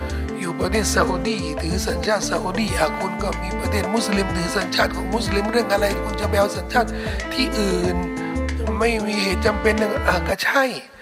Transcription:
Already playing: D3 A3 D4 G4 C5 F5 G5
0.10 D2 C4, closed hi-hat, shaker
0.28 A3, finger snap, closed hi-hat
0.42 shaker
0.61 D2 G3, kick, closed hi-hat, shaker
0.74 finger snap, closed hi-hat, low woodblock, shaker
0.93 A3, closed hi-hat
1.07 A1 C4, shaker
1.25 A4, closed hi-hat, shaker
1.39 C4, kick, closed hi-hat, shaker
1.57 D2, low woodblock
1.71 A3, kick, shaker
1.90 D2 C4, closed hi-hat, shaker
2.04 finger snap, cross-stick, closed hi-hat, shaker
2.22 D1 D4, cross-stick, closed hi-hat
2.35 low woodblock, shaker
2.55 E3, cross-stick, closed hi-hat, shaker
2.67 A1 A2 D4 A4 A5, kick, closed hi-hat, shaker
2.75 A3
2.87 A3, closed hi-hat
3.00 low woodblock, shaker
3.19 A1 G3, shaker
3.32 D4, finger snap, closed hi-hat, shaker
3.47 E4
3.51 A3, closed hi-hat
3.64 E2 C4, shaker
3.83 A4 C5, closed hi-hat, low woodblock, shaker
3.97 C4 E4, closed hi-hat, shaker
4.15 A1
4.29 E3, kick, shaker
4.47 A1 C4, shaker
4.61 C4, finger snap, closed hi-hat, low woodblock, shaker
4.80 A1 A3, finger snap, kick
4.94 shaker
5.12 G3, closed hi-hat, shaker
5.26 A1 E4, kick, closed hi-hat, shaker
5.45 A3, closed hi-hat, low woodblock
5.58 C4 D4, shaker
5.77 A1 A4, shaker
5.90 C4, finger snap, closed hi-hat, shaker
6.09 closed hi-hat
6.23 E2 E3, low woodblock, shaker
6.42 C4, closed hi-hat, shaker
6.55 kick, closed hi-hat, shaker
6.74 A1 A3
6.88 shaker
7.06 A1 G3, kick, low woodblock, shaker
7.19 E4, finger snap, closed hi-hat, shaker
7.38 A1 A3
7.52 C4, shaker
7.70 A4, closed hi-hat, shaker
7.83 D2 D3 C4, kick, closed hi-hat, low woodblock, shaker
8.03 closed hi-hat
8.14 E3 D5, shaker
8.35 D2 C4, shaker
8.49 finger snap, closed hi-hat, shaker
8.67 A3, closed hi-hat, low woodblock
8.81 A1, shaker
8.99 G3, closed hi-hat, shaker
9.13 D4, closed hi-hat, shaker
9.31 D2 A3
9.45 C4, kick, low woodblock, shaker
9.63 D2 A4, shaker
9.77 C4 E4, finger snap, closed hi-hat, shaker
9.96 D2, finger snap, kick
10.09 E3 D4, shaker

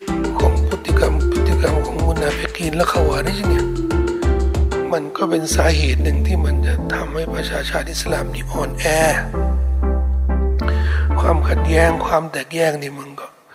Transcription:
0.08 A1 E3 G3 C4 E4 G4, closed hi-hat, low bongo, shaker
0.24 cross-stick, high bongo, shaker
0.39 D2 F3 A3 D4 A4, kick, high bongo, shaker
0.56 shaker
0.71 cross-stick, closed hi-hat, shaker
0.88 C2 F3 A3 D4 G4 A4, kick, high bongo, shaker
1.03 cross-stick, shaker
1.20 F4, shaker
1.35 D2 F3 A3 D4 G4 A4, closed hi-hat, high bongo, shaker
1.52 cross-stick, shaker
1.67 A1 E3 A3 C4 A4, kick, high bongo, shaker
1.84 high bongo, shaker
1.99 kick, closed hi-hat, high bongo, shaker
2.16 A1 E3 A3 C4 A4, cross-stick, shaker
2.31 clap, shaker
2.48 shaker
2.63 A1, closed hi-hat, low bongo, shaker
2.80 high bongo, shaker
2.95 F1 F3 A3 C4 G4 A4, kick, high bongo, shaker
3.12 shaker
3.27 cross-stick, closed hi-hat, shaker
3.44 F1 F3 A3 C4 F4 A4, kick, high bongo, shaker
3.59 cross-stick, shaker
3.76 E4, shaker
3.90 F3 A3 C4 F4 A4, kick, cross-stick, closed hi-hat, high bongo, shaker
4.07 cross-stick, shaker
4.22 C2 E3 G3 C4 G4, kick, high bongo, shaker
4.40 high bongo, shaker
4.54 kick, closed hi-hat, high bongo, shaker
4.71 E3 G3 C4 G4, cross-stick, shaker
5.18 E4
5.50 D2 F3 A3 D4 A4
5.99 F3 A3 D4 A4
6.14 A3 F4
6.31 B3 G4
6.46 F3 A3 C4 D4 A4
6.78 A1 E3 A3 C4 D4 A4 B4
6.95 E4 C5
7.26 E3 A3 C4 A4
8.05 F1 F3 A3 C4 A4
8.54 F3 A3 C4 A4
9.01 F3 A3 C4 A4
9.33 C2 E3 G3 C4 G4
9.82 E3 G3 C4 G4
10.29 E3 G3 C4 G4
10.60 D2 F3 A3 D4 A4
11.09 F3 A3 D4 A4
11.25 A3 F4
11.42 B3 G4
11.56 F3 A3 C4 D4 A4
11.88 A1 E3 A3 C4 D4 A4 B4
12.05 E4 C5

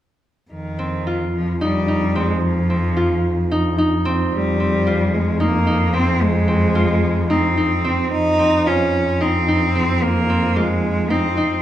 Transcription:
0.51 F2 D#3
0.79 C4
1.07 F4
1.34 F3
1.61 G3 D#4
1.88 D#4
2.15 G#3 C4
2.43 F3
2.70 C4
2.97 F4
3.51 D#4
3.78 D#4
4.05 C4
4.32 F2 G3
4.60 C4
4.87 F4
5.14 G#3
5.40 A#3 D#4
5.67 D#4
5.94 C4
6.22 G#3
6.48 C4
6.75 F4
7.30 C4 D#4
7.57 D#4
7.84 C4
8.11 F2 D#4
8.39 C4
8.66 C#4 F4
9.21 C4 D#4
9.48 D#4
9.75 C4
10.03 A#3
10.30 C4
10.56 G#3 F4
11.10 C4 D#4
11.37 D#4

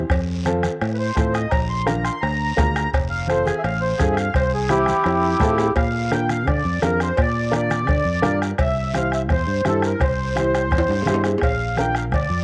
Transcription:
0.10 F2, bombo low, bombo rim, cowbell, long guiro
0.45 C4 F4 A4, bombo rim, cowbell, high conga, short guiro
0.63 bombo rim, high conga, short guiro
0.81 A2, bombo rim, cowbell, long guiro
0.94 B4
0.99 C5
1.15 A2 C4 F4 A4, bombo low, bombo rim, cowbell, high conga, short guiro
1.33 D#5, bombo rim, short guiro
1.50 A#1 A#5, bombo low, bombo rim, cowbell, long guiro
1.69 C6
1.86 D4 F4 A#4 A#5, bombo rim, cowbell, high conga, short guiro
2.05 C6, bombo rim, short guiro
2.21 D2 A#5, bombo rim, cowbell, long guiro
2.56 D2 D4 F4 A#4, bombo low, bombo rim, cowbell, high conga, low conga, low timbale, short guiro
2.76 bombo rim, short guiro
2.93 F1, bombo low, bombo rim, cowbell, long guiro
3.10 F5
3.28 C4 F4 A4 C5, bombo rim, cowbell, high conga, short guiro
3.45 G#4, bombo rim, high conga, short guiro
3.58 E5
3.63 A1 F5, bombo rim, cowbell, long guiro
3.81 C5
3.98 G2 C4 F4 G#4 A4, bombo low, bombo rim, cowbell, high conga, short guiro
4.12 E5
4.17 F5, bombo rim, short guiro
4.34 C2 C5, bombo low, bombo rim, cowbell, long guiro
4.54 G#4
4.69 C4 E4 G4, bombo rim, cowbell, high conga, short guiro
4.86 bombo rim, high conga, short guiro
5.04 F2, bombo rim, cowbell, high timbale, long guiro
5.40 A2 C4 F4 A4, bombo low, bombo rim, cowbell, high conga, low conga, low timbale, short guiro
5.58 bombo rim, low timbale, short guiro
5.76 A#2 F5, bombo low, bombo rim, cowbell, long guiro
6.11 D4 F4 A#4 G5, bombo rim, cowbell, high conga, short guiro
6.29 F5, bombo rim, high conga, short guiro
6.47 D3 D5, bombo low, bombo rim, cowbell, low conga, long guiro
6.65 F2
6.82 F2 D4 F4 A#4, bombo rim, cowbell, high conga, low timbale, short guiro
7.00 C5, bombo rim, short guiro
7.17 A#2 D5, bombo low, bombo rim, cowbell, long guiro
7.51 D4 F4 A#4, bombo rim, cowbell, high conga, short guiro
7.56 D5
7.70 bombo rim, high conga, short guiro
7.87 D3, bombo low, bombo rim, cowbell, low conga, long guiro
8.05 F2
8.21 G2 D4 F4 A#4, bombo rim, cowbell, high conga, low conga, short guiro
8.42 bombo rim, short guiro
8.58 C2 E5, bombo low, bombo rim, cowbell, long guiro
8.94 E4 G4 C5 F5, bombo rim, cowbell, high conga, short guiro
9.12 E5, bombo rim, short guiro
9.29 E2 C5, bombo low, bombo rim, cowbell, low conga, long guiro
9.47 G2
9.65 G2 E4 G4 A4 C5, bombo rim, cowbell, high conga, short guiro
9.82 A#4, bombo rim, short guiro
10.00 C2 C5, bombo low, bombo rim, cowbell, low conga, long guiro
10.36 E4 G4 C5, bombo rim, cowbell, high conga, short guiro
10.55 bombo rim, high timbale, short guiro
10.71 E2, bombo low, bombo rim, cowbell, low conga, long guiro
10.78 high timbale
10.89 G2, high timbale
11.02 high conga, low conga, low timbale
11.07 G2 E4 G4 C5, bombo rim, cowbell, short guiro
11.14 low timbale
11.24 bombo rim, low timbale, short guiro
11.38 bombo low, bombo rim, low timbale
11.43 A#1 F5, cowbell, long guiro
11.77 D4 F4 A#4 G5, bombo rim, cowbell, high conga, short guiro
11.95 F5, bombo rim, short guiro
12.12 D2 D5, bombo low, bombo rim, cowbell, low conga, long guiro
12.30 F2

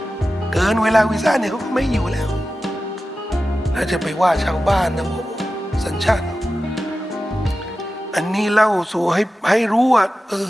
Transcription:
Already playing: A#3 C4 C#4 F4 G4
0.20 F2 G#3 C4 D#4 F4 G4, kick, shaker
0.41 G#4
0.55 F4, kick, closed hi-hat
0.90 D#2, closed hi-hat, shaker
1.09 D#4
1.26 cross-stick, snare, closed hi-hat
1.58 G#3 C4 D#4 F4 G4, shaker
1.79 G1
1.91 G#1 G#3 A#3 B3 D#4 G4 A#4, kick, closed hi-hat
1.99 C4
2.28 G4, shaker
2.62 G4, cross-stick, snare, closed hi-hat
2.98 shaker
3.17 G#4
3.30 C#2 G#3 C4 C#4 D#4 F4, closed hi-hat
3.65 C#2, kick, closed hi-hat, shaker
3.86 F4
4.01 cross-stick, snare, closed hi-hat
4.33 C#2 G#3 C4 C#4 D#4 G4, shaker
4.69 D#2 A#3 C4 C#4 F4 G4 A#4, kick, closed hi-hat
5.04 G4, shaker
5.37 G4, cross-stick, snare, closed hi-hat
5.72 F2 G#3 C4 D#4 F4 G4, kick, shaker
5.93 G#4
6.06 F4, kick, closed hi-hat
6.41 D#2, closed hi-hat, shaker
6.63 D#4
6.77 cross-stick, snare, closed hi-hat
7.10 G#3 C4 D#4 F4 G4, shaker
7.31 G1
7.45 A#4, kick, snare
7.78 G4
8.13 G4

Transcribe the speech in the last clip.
เกินเวลาวีซ่าเนี่ยเขาก็ไม่อยู่แล้วแล้วจะไปว่าชาวบ้านนะว่าสัญชาติอันนี้เล่าสู่ให้ให้รู้ว่าเอ